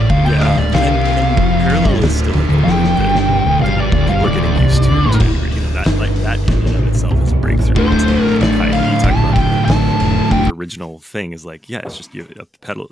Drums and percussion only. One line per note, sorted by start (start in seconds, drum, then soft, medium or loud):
0.10 kick loud
0.10 ride loud
0.41 ride medium
0.73 snare loud
0.73 ride loud
1.05 ride medium
1.37 kick loud
1.37 ride loud
1.70 ride medium
1.85 kick loud
2.01 snare loud
2.01 ride loud
2.33 ride medium
2.67 snare medium
2.84 snare medium
3.15 snare medium
3.28 high tom medium
3.59 high tom loud
3.76 mid tom medium
3.92 kick loud
4.07 mid tom medium
4.23 mid tom loud
4.56 mid tom loud
4.72 floor tom medium
4.87 floor tom loud
5.04 floor tom medium
5.20 kick loud
5.20 crash loud
5.52 open hi-hat medium
5.84 snare loud
5.84 open hi-hat medium
6.03 snare soft
6.16 open hi-hat medium
6.48 kick loud
6.48 snare medium
6.66 snare medium
6.79 high tom medium
6.95 high tom medium
7.11 mid tom loud
7.28 mid tom medium
7.43 floor tom loud
7.59 floor tom loud
7.76 kick loud
7.76 ride medium
7.92 kick medium
8.08 ride medium
8.27 snare soft
8.41 snare loud
8.41 ride loud
8.73 ride medium
9.04 kick loud
9.04 ride loud
9.36 kick medium
9.36 ride medium
9.68 snare loud
9.68 ride loud
9.86 snare soft
10.00 ride medium
10.31 kick loud
10.31 ride loud
10.47 kick medium